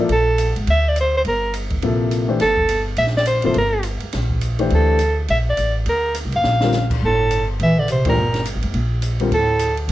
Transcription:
0.09 upright bass A#1, soprano saxophone A4, ride
0.38 hi-hat pedal, ride
0.56 upright bass G#1, ride
0.67 upright bass D2, soprano saxophone E5, ride
0.88 soprano saxophone D5
0.96 hi-hat pedal, ride
1.01 soprano saxophone C5
1.17 soprano saxophone C5
1.25 upright bass G1, soprano saxophone A#4, ride
1.54 hi-hat pedal, ride
1.70 kick, ride
1.82 upright bass A#1, grand piano C3 F3 A#3 E4 A4, ride
2.11 hi-hat pedal, ride
2.28 grand piano E3 A3 D4 G4 C5
2.40 upright bass G1, soprano saxophone A4, snare, ride
2.57 kick
2.69 hi-hat pedal, ride
2.97 upright bass A#1, soprano saxophone E5, ride
3.07 snare
3.17 soprano saxophone D5, snare
3.26 soprano saxophone C5, hi-hat pedal, ride
3.42 upright bass G#1, grand piano C3 F3 A#3 E4 A4, soprano saxophone C5, ride
3.54 upright bass G1, ride
3.58 soprano saxophone A#4
3.83 hi-hat pedal, ride
4.00 muted upright bass stroke, ride
4.13 upright bass A#1, snare, ride
4.30 kick
4.41 hi-hat pedal, ride
4.59 grand piano E3 A3 D4 G4 C5, ride
4.70 upright bass D2, ride
4.74 soprano saxophone A4
4.99 hi-hat pedal, ride
5.28 upright bass A#1, soprano saxophone E5, ride
5.50 soprano saxophone D5
5.57 upright bass A1, hi-hat pedal, ride
5.86 upright bass D2, soprano saxophone A#4, ride
6.15 hi-hat pedal, ride
6.25 upright bass C2
6.32 upright bass F#1, soprano saxophone F5, ride
6.44 upright bass A#1, snare
6.61 grand piano D3 G3 C4 F4 A#4, snare
6.72 snare, hi-hat pedal
6.90 kick, crash
7.02 upright bass G1, bass clarinet A2, soprano saxophone A4
7.31 hi-hat pedal, ride
7.60 upright bass A#1, bass clarinet E3, soprano saxophone E5, ride
7.78 bass clarinet D3, soprano saxophone D5
7.88 bass clarinet C3, soprano saxophone C5, hi-hat pedal, ride
8.05 upright bass G#1, bass clarinet A#2, grand piano E3 A3 D4 G4 C5, kick, ride
8.09 soprano saxophone A#4
8.17 upright bass G1
8.34 snare, ride
8.45 hi-hat pedal, ride
8.55 upright bass A1
8.63 upright bass F#1, ride
8.74 upright bass A#1, ride
9.02 hi-hat pedal, ride
9.20 grand piano D3 G3 C4 F4 A#4, ride
9.31 upright bass D2, bass clarinet A2, soprano saxophone A4, ride
9.59 hi-hat pedal, ride
9.77 ride
9.88 upright bass A#1

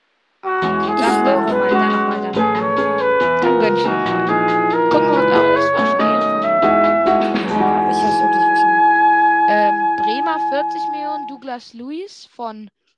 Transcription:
0.45 flugelhorn F#4
0.62 fingered electric bass E2, nylon-string guitar E3 G#3 C#4 F#4, kick, cross-stick, closed hi-hat, shaker
0.83 closed hi-hat, shaker
0.88 flugelhorn G#4
1.04 nylon-string guitar G#3 C#4 F#4, cross-stick, closed hi-hat, shaker
1.26 closed hi-hat, shaker
1.33 flugelhorn A4
1.48 fingered electric bass B1, nylon-string guitar B2, kick, closed hi-hat, shaker
1.52 flugelhorn B4
1.69 nylon-string guitar G#3 C#4 F#4, closed hi-hat, shaker
1.74 flugelhorn F#4
1.90 cross-stick, closed hi-hat, shaker
2.11 closed hi-hat, shaker
2.33 fingered electric bass A1, nylon-string guitar A3 C#4 G#4 B4, kick, closed hi-hat, shaker
2.38 flugelhorn G#4
2.55 cross-stick, closed hi-hat, shaker
2.60 flugelhorn C#5
2.76 nylon-string guitar C#4 G#4 B4, closed hi-hat, shaker
2.98 flugelhorn B4, closed hi-hat, shaker
3.20 fingered electric bass E2, nylon-string guitar E3, kick, closed hi-hat, shaker
3.42 nylon-string guitar B3 F4 A#4, flugelhorn A#4, cross-stick, closed hi-hat, shaker
3.63 fingered electric bass C#2, closed hi-hat, shaker
3.84 nylon-string guitar E3 A#3 D#4, flugelhorn F#4, closed hi-hat, shaker
4.05 fingered electric bass A#1, nylon-string guitar A#2, kick, cross-stick, closed hi-hat, shaker
4.27 nylon-string guitar E3 A#3 D#4, flugelhorn G#4, closed hi-hat, shaker
4.48 cross-stick, closed hi-hat, shaker
4.70 flugelhorn A#4, closed hi-hat, shaker
4.91 fingered electric bass C#2, nylon-string guitar A#2 E3 A#3 D#4, kick, closed hi-hat, shaker
5.13 flugelhorn B4, closed hi-hat, shaker
5.34 fingered electric bass F#1, nylon-string guitar A#3 E4 G#4, cross-stick, closed hi-hat, shaker
5.56 flugelhorn C#5, closed hi-hat, shaker
5.76 fingered electric bass B1, nylon-string guitar B2 D#3 A3 C#4, kick, closed hi-hat, shaker
5.98 nylon-string guitar D#3 A3 C#4, flugelhorn D#5, cross-stick, closed hi-hat, shaker
6.21 closed hi-hat, shaker
6.42 flugelhorn E5, closed hi-hat, shaker
6.62 fingered electric bass E2, nylon-string guitar E3 G#3 D#4 F#4, kick, closed hi-hat, shaker
6.84 cross-stick, closed hi-hat, shaker
7.05 nylon-string guitar G#3 D#4 F#4, snare, shaker
7.20 snare
7.27 shaker
7.34 snare
7.44 fingered electric bass E2, nylon-string guitar E3, kick, crash
7.48 nylon-string guitar G#3, flugelhorn G#5, shaker
7.55 nylon-string guitar D#4
7.60 nylon-string guitar F#4

